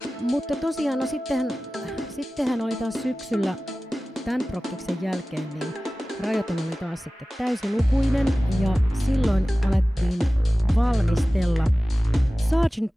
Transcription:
0.00 6.82 E4 medium
0.00 6.82 A4 medium
0.00 6.82 E5 medium
0.05 snare soft
0.05 closed hi-hat medium
0.05 riser medium
0.19 closed hi-hat soft
0.29 open hi-hat loud
0.43 closed hi-hat medium
0.53 snare soft
0.53 closed hi-hat medium
0.67 closed hi-hat soft
0.77 0.92 A3 medium
0.77 0.91 E4 medium
0.77 0.92 A4 medium
0.77 0.92 E5 medium
0.77 open hi-hat loud
0.92 closed hi-hat medium
1.01 snare medium
1.01 closed hi-hat medium
1.26 open hi-hat loud
1.40 closed hi-hat medium
1.50 snare medium
1.50 closed hi-hat medium
1.64 closed hi-hat soft
1.74 1.88 A3 medium
1.74 1.88 E4 medium
1.74 1.83 G4 medium
1.74 1.88 A4 medium
1.74 1.88 E5 medium
1.74 open hi-hat loud
1.88 1.95 G4 medium
1.88 closed hi-hat soft
1.98 snare medium
1.98 closed hi-hat medium
2.12 closed hi-hat soft
2.22 open hi-hat loud
2.37 open hi-hat medium
2.47 snare medium
2.47 closed hi-hat medium
2.61 closed hi-hat soft
2.71 2.85 A3 medium
2.71 2.85 E4 medium
2.71 2.85 A4 medium
2.71 2.85 E5 medium
2.71 open hi-hat loud
2.85 closed hi-hat medium
2.95 snare medium
2.95 closed hi-hat medium
3.19 open hi-hat loud
3.34 3.68 E4 loud
3.34 closed hi-hat medium
3.43 snare medium
3.43 closed hi-hat medium
3.58 closed hi-hat soft
3.68 3.82 A3 medium
3.68 3.82 E4 medium
3.68 3.82 A4 medium
3.68 3.82 E5 medium
3.68 open hi-hat loud
3.82 closed hi-hat soft
3.92 snare medium
3.92 closed hi-hat medium
4.06 closed hi-hat soft
4.16 snare medium
4.16 open hi-hat loud
4.30 closed hi-hat soft
4.40 snare medium
4.40 closed hi-hat medium
4.54 closed hi-hat soft
4.64 4.79 A3 medium
4.64 4.79 E4 medium
4.64 4.79 A4 medium
4.64 4.79 E5 medium
4.64 snare medium
4.64 open hi-hat loud
4.79 closed hi-hat medium
4.89 snare medium
4.89 closed hi-hat medium
5.13 snare medium
5.13 open hi-hat loud
5.27 closed hi-hat medium
5.37 snare medium
5.37 closed hi-hat medium
5.51 closed hi-hat soft
5.61 5.75 A3 medium
5.61 5.75 E4 medium
5.61 5.70 G4 medium
5.61 5.75 A4 medium
5.61 5.75 E5 medium
5.61 snare medium
5.61 open hi-hat loud
5.75 5.82 G4 medium
5.75 closed hi-hat soft
5.85 6.00 A3 medium
5.85 6.00 E4 medium
5.85 6.00 A4 medium
5.85 6.00 E5 medium
5.85 snare loud
5.85 closed hi-hat medium
6.00 snare medium
6.00 closed hi-hat soft
6.09 6.19 G4 medium
6.09 snare medium
6.09 open hi-hat loud
6.24 6.30 G4 medium
6.24 snare medium
6.24 open hi-hat medium
6.34 6.48 A3 medium
6.34 6.48 E4 medium
6.34 6.48 A4 medium
6.34 6.48 E5 medium
6.34 snare medium
6.34 closed hi-hat medium
6.48 snare medium
6.48 closed hi-hat soft
6.58 snare medium
6.58 open hi-hat loud
6.72 snare medium
6.72 closed hi-hat soft
7.31 snare medium
7.47 snare medium
7.63 snare loud
7.79 8.02 A1 loud
7.79 kick loud
7.79 closed hi-hat medium
7.79 crash loud
7.79 downlifter medium
8.03 8.15 A1 loud
8.03 closed hi-hat medium
8.03 open hi-hat loud
8.17 8.26 A1 loud
8.17 snare soft
8.17 closed hi-hat medium
8.27 8.39 C2 loud
8.27 kick loud
8.27 snare loud
8.27 closed hi-hat medium
8.42 8.50 A1 loud
8.51 8.88 A1 medium
8.51 closed hi-hat medium
8.51 open hi-hat loud
8.66 closed hi-hat medium
8.75 kick loud
8.75 closed hi-hat medium
8.90 8.98 A1 loud
8.90 closed hi-hat soft
9.00 9.47 G1 medium
9.00 closed hi-hat medium
9.00 open hi-hat loud
9.14 closed hi-hat medium
9.24 kick loud
9.24 snare loud
9.24 closed hi-hat medium
9.48 9.71 A1 medium
9.48 9.58 G4 medium
9.48 closed hi-hat medium
9.48 open hi-hat loud
9.63 9.69 G4 medium
9.63 finger snap medium
9.63 closed hi-hat medium
9.72 kick loud
9.72 closed hi-hat medium
9.97 10.09 A1 medium
9.97 closed hi-hat medium
9.97 open hi-hat loud
10.11 snare medium
10.11 open hi-hat medium
10.21 kick loud
10.21 snare loud
10.21 closed hi-hat medium
10.35 10.57 A1 loud
10.45 closed hi-hat medium
10.45 open hi-hat loud
10.59 10.81 A1 medium
10.59 closed hi-hat medium
10.69 kick loud
10.69 snare medium
10.69 closed hi-hat medium
10.84 10.92 A1 loud
10.84 snare soft
10.84 closed hi-hat soft
10.93 11.16 A1 medium
10.93 snare soft
10.93 closed hi-hat medium
10.93 open hi-hat loud
11.08 11.42 E4 loud
11.08 closed hi-hat medium
11.17 11.40 C2 medium
11.17 kick loud
11.17 snare loud
11.17 closed hi-hat medium
11.17 open hi-hat medium
11.42 11.65 A1 medium
11.42 closed hi-hat medium
11.42 open hi-hat loud
11.56 finger snap medium
11.56 closed hi-hat soft
11.66 11.89 A1 loud
11.66 kick loud
11.66 closed hi-hat medium
11.90 12.02 A1 loud
11.90 closed hi-hat medium
11.90 open hi-hat loud
12.04 12.13 A1 medium
12.04 snare soft
12.04 closed hi-hat soft
12.14 12.27 C2 loud
12.14 kick loud
12.14 snare loud
12.14 closed hi-hat medium
12.29 12.37 A1 loud
12.39 12.70 A1 loud
12.39 closed hi-hat medium
12.39 open hi-hat loud
12.53 closed hi-hat medium
12.63 kick loud
12.63 closed hi-hat medium

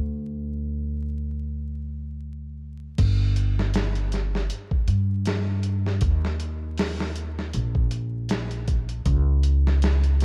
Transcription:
0.00 2.95 D2 medium
2.98 4.47 G1 medium
2.98 kick loud
2.98 closed hi-hat medium
2.98 crash loud
3.36 closed hi-hat medium
3.59 snare medium
3.74 snare loud
3.74 closed hi-hat medium
3.95 closed hi-hat soft
4.12 snare soft
4.12 closed hi-hat medium
4.35 snare soft
4.50 closed hi-hat medium
4.71 kick medium
4.88 5.99 G2 medium
4.88 closed hi-hat medium
5.25 snare loud
5.25 closed hi-hat medium
5.63 closed hi-hat medium
5.86 snare soft
6.01 7.51 D#2 medium
6.01 kick loud
6.01 closed hi-hat medium
6.25 snare soft
6.40 closed hi-hat medium
6.77 snare loud
6.77 open hi-hat medium
7.00 snare medium
7.16 closed hi-hat medium
7.39 snare soft
7.53 9.03 A#1 medium
7.53 closed hi-hat medium
7.75 kick medium
7.91 closed hi-hat medium
8.29 snare loud
8.29 closed hi-hat medium
8.51 closed hi-hat soft
8.68 kick medium
8.68 closed hi-hat medium
8.89 closed hi-hat soft
9.06 10.24 C#2 loud
9.06 kick loud
9.06 closed hi-hat medium
9.43 closed hi-hat medium
9.67 snare medium
9.82 snare loud
9.82 closed hi-hat medium
10.04 closed hi-hat soft
10.20 closed hi-hat medium

